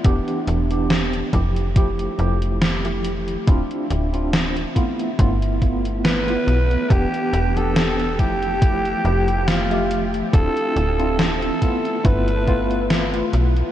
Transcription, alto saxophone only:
X:1
M:4/4
L:1/16
Q:"Swing 16ths" 1/4=70
K:Flyd
V:1 name="Alto saxophone"
z16 | z12 B4 | G3 A3 G6 F3 z | A4 A4 B6 z2 |]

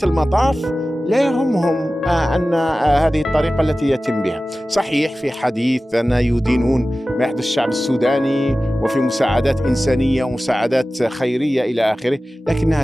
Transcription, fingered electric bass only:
X:1
M:4/4
L:1/16
Q:"Swing 16ths" 1/4=75
K:C#m
V:1 name="Fingered electric bass" clef=bass
C,,3 z6 z B,,,2 z2 G,,,2 | F,,,3 z8 z3 A,,,2 | B,,,3 z6 z A,,,2 z2 F,,,2 | G,,,3 z8 z3 A,,,2 |]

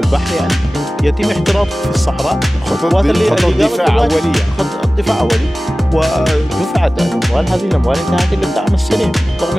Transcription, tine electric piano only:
X:1
M:4/4
L:1/8
Q:1/4=125
K:Fdor
V:1 name="Tine electric piano"
[F,A,CEG]3 [F,A,CEB]4 [F,A,CEG] | [F,B,CDG]3 [F,B,CDG]4- [F,B,CDG] | [F,A,CEG]3 [F,A,CEB]4 [F,A,CEG] | [F,B,CDG]3 [F,B,CDG]4- [F,B,CDG] |
[F,A,CEG]3 [F,A,CEB]4 [F,A,CEG] |]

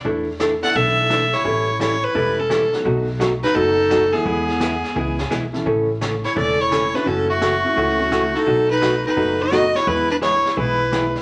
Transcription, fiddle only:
X:1
M:4/4
L:1/8
Q:"Swing" 1/4=171
K:A
V:1 name="Fiddle"
z3 f e3 c- | c2 c B2 A2 z | z3 B A3 G- | G6 z2 |
z3 c d c2 B | A F6 A- | A B2 B2 ^d2 c | B B c2 B3 z |]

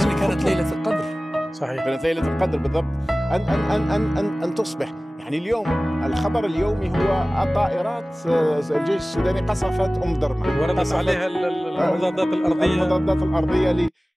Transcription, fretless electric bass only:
X:1
M:4/4
L:1/16
Q:"Swing 16ths" 1/4=69
K:F#dor
V:1 name="Fretless electric bass" clef=bass
C,,3 z6 z D,,2 C,,2 B,,,2 | C,,3 z6 z E,,2 D,, z F,,, E,,, | F,,,3 z6 z A,,,2 G,,,2 A,,,2 | B,,,3 z6 z D,,2 C,,2 B,,,2 |]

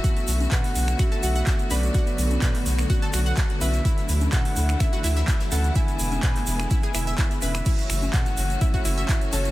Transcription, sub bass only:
X:1
M:4/4
L:1/8
Q:1/4=126
K:F#m
V:1 name="Sub bass" clef=bass
z B,,, z B,,, z B,,, z B,,, | z B,,, z B,,, z B,,, z B,,, | z D,, z D,, z D,, z D,, | z E,,, z E,,, z E,,, z E,,, |
z F,,, z F,,, z F,,, z F,,, |]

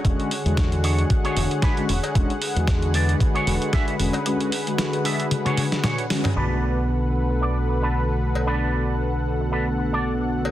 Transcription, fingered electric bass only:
X:1
M:4/4
L:1/16
Q:"Swing 16ths" 1/4=114
K:Bdor
V:1 name="Fingered electric bass" clef=bass
E,,, z2 E,,4 z3 E,,, z3 E,,, z | E,,, z2 E,,4 z3 E,,, z3 E,,, z | z16 | B,,,16- |
B,,,16 |]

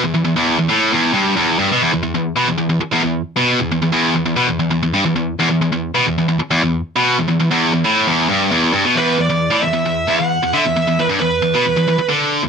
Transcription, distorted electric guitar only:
X:1
M:4/4
L:1/16
Q:1/4=134
K:Em
V:1 name="Distorted electric guitar" clef=bass
E,, E,, E,, E,,2 E,, A,,2 E,,2 G,,2 E,,2 G,, B,, | E,, E,, E,, E,,2 B,, E,, E,, E,, z E,, E,,2 z B,,2 | E,, E,, E,, E,,2 E,, E,, B,, E,, E,, E,, E,, G,, E,, E,,2 | E,, E,, E,, E,,2 B,, E,, E,, E,, z E,, E,,2 z B,,2 |
E,, E,, E,, E,,2 E,, A,,2 E,,2 G,,2 E,,2 G,, B,, | E,,2 E,, E,,2 A,, E,, E,, E,,2 E,, E,,2 E,, D, E,, | E,, E,, E,, G,, E,,2 E,, B,, E,, E,, E,, z D,3 E,, |]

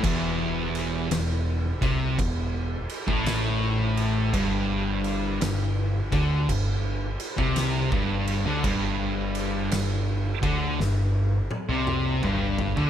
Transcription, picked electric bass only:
X:1
M:4/4
L:1/16
Q:"Swing" 1/4=56
K:G
V:1 name="Picked electric bass" clef=bass
E,,,4 E,,,2 C,,2 E,,,2 z A,,,4- A,,, | G,,,4 G,,,2 D,,2 G,,,2 z C,,2 G,,,2 D,, | G,,,4 G,,,2 D,,2 G,,,2 z C,,2 G,,,2 D,, |]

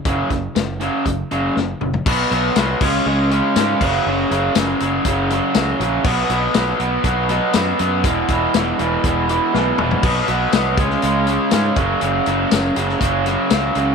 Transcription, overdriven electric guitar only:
X:1
M:4/4
L:1/8
Q:1/4=121
K:F#mix
V:1 name="Overdriven electric guitar" clef=bass
[F,,C,F,] [F,,C,] [F,,C,] [F,,C,F,] [F,,C,] [F,,C,F,] [F,,C,] [F,,C,] | [B,,F,B,] [B,,F,B,] [B,,F,B,] [C,G,C] [C,G,C] [C,G,C] [C,G,C] [F,,C,F,] | [F,,C,F,] [F,,C,F,] [F,,C,F,] [F,,C,F,] [F,,C,F,] [F,,C,F,] [F,,C,F,] [F,,C,F,] | [B,,F,B,] [B,,F,B,] [B,,F,B,] [B,,F,B,] [B,,F,B,] [B,,F,B,] [B,,F,B,] [B,,F,B,] |
[E,,B,,E,] [E,,B,,E,] [E,,B,,E,] [E,,B,,E,] [E,,B,,E,] [E,,B,,E,] [E,,B,,E,] [E,,B,,E,] | [B,,F,B,] [B,,F,B,] [B,,F,B,] [C,G,C] [C,G,C] [C,G,C] [C,G,C] [F,,C,F,] | [F,,C,F,] [F,,C,F,] [F,,C,F,] [F,,C,F,] [F,,C,F,] [F,,C,F,] [F,,C,F,] [F,,C,F,] |]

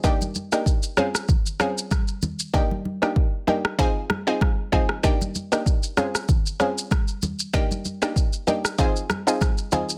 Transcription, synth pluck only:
X:1
M:4/4
L:1/16
Q:"Swing 16ths" 1/4=96
K:Eb
V:1 name="Synth pluck"
[B,DEG]3 [B,DEG] z2 [C_DFA] z3 [CDFA] z4 z | [B,DEG]3 [B,DEG] z2 [B,DEG] z [CEFA]3 [CEFA] z2 [CEFA] z | [B,DEG]3 [B,DEG] z2 [C_DFA] z3 [CDFA] z4 z | [B,DEG]3 [B,DEG] z2 [B,DEG] z [CEFA]3 [CEFA] z2 [CEFA] z |]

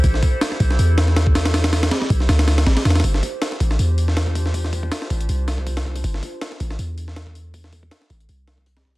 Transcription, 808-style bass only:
X:1
M:4/4
L:1/8
Q:"Swing 16ths" 1/4=160
K:Gmix
V:1 name="808-style bass" clef=bass
A,,, z2 B,,, E,,4- | E,,2 z B,,, D,,2 A,,, E,, | G,,, z2 A,,, E,,4- | E,,2 z A,,, C,,4 |
G,,, z2 A,,, E,,4- | E,,2 z A,,, C,,4 |]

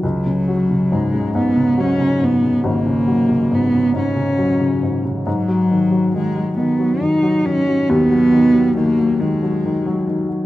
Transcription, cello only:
X:1
M:6/8
L:1/8
Q:3/8=46
K:G#m
V:1 name="Cello"
F,2 G, B, C B, | A,2 B, C2 z | F,2 G, B, D C | B,2 A, G,2 z |]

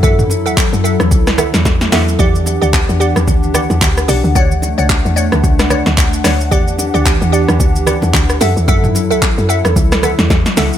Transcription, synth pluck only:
X:1
M:4/4
L:1/16
Q:"Swing 16ths" 1/4=111
K:Edor
V:1 name="Synth pluck"
[Aef]3 [Aef] z2 [Aef] z3 [Aef] z3 [Aef]2 | [Gdf]3 [Gdf] z2 [Gdf] z3 [Gdf] z3 [Gdf]2 | [cdf]3 [cdf] z2 [cdf] z3 [cdf] z3 [cdf]2 | [Gdf]3 [Gdf] z2 [Gdf] z3 [Gdf] z3 [Aef]2 |
[Aef]3 [Aef] z2 [Aef] z3 [Aef] z3 [Aef]2 |]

